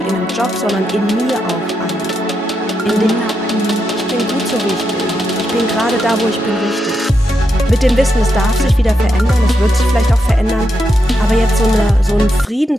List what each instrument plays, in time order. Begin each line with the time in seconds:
Already playing: 808-style bass F#1, supersaw synth F#3 F#4 C#5 E5 B5, tine electric piano A3 C#4 E4 F#4 A4
0.09 closed hi-hat
0.29 snare, closed hi-hat
0.40 closed hi-hat
0.45 closed hi-hat
0.49 closed hi-hat
0.53 closed hi-hat
0.56 closed hi-hat
0.68 808-style bass F#1, supersaw synth F#3 F#4 A4 E5 G#5, tine electric piano A3 C#4 E4 G#4, snare, closed hi-hat, riser
0.89 snare, closed hi-hat
0.99 tine electric piano A3 C#4 E4 G#4
1.09 snare, closed hi-hat
1.20 closed hi-hat
1.29 808-style bass F#1, supersaw synth F#3 F#4 A4 E5 A5, snare, closed hi-hat
1.33 closed hi-hat
1.36 tine electric piano A3 C#4, closed hi-hat
1.40 tine electric piano E4 A4
1.48 808-style bass F#1, supersaw synth F#3 F#4 A4 E5 G#5, tine electric piano A3 C#4 E4 G#4, snare, closed hi-hat
1.69 snare, closed hi-hat
1.79 tine electric piano A3 C#4 E4 G#4
1.89 snare, closed hi-hat
2.00 closed hi-hat
2.04 closed hi-hat
2.09 808-style bass F#2, supersaw synth F#3 F#4 A4 E5 A5, snare, closed hi-hat
2.13 closed hi-hat
2.16 tine electric piano A3 C#4, closed hi-hat
2.20 tine electric piano E4 A4
2.28 808-style bass B1, supersaw synth F#3 F#4 A4 E5 G#5, tine electric piano A3 C#4 E4 G#4, snare, closed hi-hat
2.49 snare, closed hi-hat
2.59 tine electric piano A3 C#4 E4 G#4
2.69 snare, closed hi-hat
2.80 closed hi-hat, high woodblock
2.89 808-style bass B1, supersaw synth F#3 F#4 A4 E5 A5, snare, closed hi-hat, high woodblock
2.93 closed hi-hat
2.96 tine electric piano A3 C#4, closed hi-hat
3.00 tine electric piano E4 A4
3.08 808-style bass B1, supersaw synth F#3 F#4 A4 E5 G#5, tine electric piano A3 C#4 E4 G#4, snare, closed hi-hat
3.29 snare, closed hi-hat
3.39 tine electric piano A3 C#4 E4 G#4
3.49 snare, closed hi-hat
3.60 closed hi-hat
3.64 closed hi-hat
3.69 supersaw synth F#3 F#4 A4 E5 A5, snare, closed hi-hat
3.73 closed hi-hat
3.76 tine electric piano A3 C#4, closed hi-hat
3.80 tine electric piano E4 A4
3.88 808-style bass F#1, supersaw synth F#3 F#4 A4 E5 G#5, tine electric piano A3 C#4 E4 G#4, snare, closed hi-hat
4.00 snare
4.09 snare, closed hi-hat
4.19 tine electric piano A3 C#4 E4 G#4, snare
4.28 808-style bass F#1, supersaw synth F#3 F#4 A4 E5 G#5, tine electric piano A3 C#4 E4 G#4, snare, closed hi-hat
4.40 snare, closed hi-hat
4.49 snare, closed hi-hat
4.53 closed hi-hat
4.56 tine electric piano A3 C#4, snare, closed hi-hat
4.60 tine electric piano E4 G#4
4.68 808-style bass F#1, supersaw synth F#3 F#4 A4 E5 G#5, tine electric piano A3 C#4 E4 G#4, snare, closed hi-hat
4.80 snare
4.89 snare, closed hi-hat
4.99 tine electric piano A3 C#4 E4 G#4, snare
5.08 808-style bass F#1, supersaw synth F#3 F#4 A4 E5 G#5, tine electric piano A3 C#4 E4 G#4, snare, closed hi-hat
5.20 snare, closed hi-hat
5.24 closed hi-hat
5.29 snare, closed hi-hat
5.33 closed hi-hat
5.36 tine electric piano A3 C#4, snare, closed hi-hat
5.40 tine electric piano E4 G#4
5.48 808-style bass F#1, supersaw synth F#3 F#4 A4 E5 G#5, tine electric piano A3 C#4 E4 G#4, snare, closed hi-hat
5.60 snare
5.68 supersaw synth F#3 F#4 A4 E5 G#5, tine electric piano A3 C#4 E4 G#4, snare, closed hi-hat
5.80 snare
5.88 supersaw synth F#3 F#4 A4 E5 G#5, tine electric piano A3 C#4 E4 G#4, snare, closed hi-hat
6.00 snare, closed hi-hat, high woodblock
6.08 808-style bass F#1, supersaw synth F#3 F#4 A4 E5 G#5, tine electric piano A3 C#4 E4 G#4, snare, closed hi-hat, high woodblock
6.13 closed hi-hat
6.16 snare, closed hi-hat
6.28 tine electric piano A3 C#4 E4 G#4, reverse cymbal
6.48 tine electric piano A3 C#4 E4 G#4
6.68 tine electric piano A3 C#4 E4 G#4
6.88 tine electric piano A3 C#4 E4 G#4, closed hi-hat
6.94 closed hi-hat
7.00 closed hi-hat
7.04 closed hi-hat
7.09 808-style bass F#1, supersaw synth F#3 F#4 A4 E5 G#5, synth pluck C#4 C#5, digital synth lead G#5, kick, closed hi-hat, crash, sub drop
7.29 synth pluck C#4 C#5, closed hi-hat
7.49 closed hi-hat
7.60 synth pluck C#4 C#5, closed hi-hat
7.69 808-style bass F#1, supersaw synth F#3 F#4 A4 E5 A5, digital synth lead A5, kick, closed hi-hat
7.73 closed hi-hat
7.76 closed hi-hat
7.89 snare, closed hi-hat
8.09 closed hi-hat
8.29 closed hi-hat
8.40 closed hi-hat
8.44 closed hi-hat
8.49 closed hi-hat
8.53 closed hi-hat
8.56 synth pluck C#4 C#5, closed hi-hat
8.69 808-style bass B1, kick, closed hi-hat
8.89 closed hi-hat
9.00 synth pluck A3 A4
9.09 closed hi-hat
9.20 closed hi-hat, high woodblock
9.29 808-style bass B1, supersaw synth B3 F#4 C#5 D5 B5, digital synth lead B5, closed hi-hat, high woodblock
9.33 closed hi-hat
9.36 closed hi-hat
9.49 synth pluck B3 B4, snare, closed hi-hat
9.69 closed hi-hat
9.80 synth pluck B3 B4
9.89 closed hi-hat
10.00 closed hi-hat
10.04 closed hi-hat
10.09 kick, closed hi-hat
10.13 closed hi-hat
10.16 closed hi-hat
10.29 808-style bass F#1, supersaw synth F#3 F#4 A4 E5 G#5, synth pluck E4 E5, digital synth lead G#5, kick, closed hi-hat
10.49 synth pluck E4 E5, closed hi-hat
10.69 closed hi-hat
10.80 synth pluck E4 E5, closed hi-hat
10.89 808-style bass F#1, supersaw synth F#3 F#4 A4 E5 A5, digital synth lead A5, kick, closed hi-hat
10.93 closed hi-hat
10.96 closed hi-hat
11.09 snare, closed hi-hat
11.29 closed hi-hat
11.49 closed hi-hat
11.60 closed hi-hat
11.64 closed hi-hat
11.69 closed hi-hat
11.73 closed hi-hat
11.76 synth pluck E4 E5, closed hi-hat
11.89 808-style bass F#1, digital synth lead A5, kick, closed hi-hat
12.09 closed hi-hat
12.20 synth pluck C#4 C#5
12.29 closed hi-hat
12.40 closed hi-hat, high woodblock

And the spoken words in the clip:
in einem Job, sondern in mir auch an. In dem, mm, okay. ich bin gut so, wie ich bin. Ich bin gerade da, wo ich bin, richtig. Mit dem Wissen, es darf sich wieder verändern, es wird sich vielleicht auch verändern, aber jetzt so, eine, so einen Frieden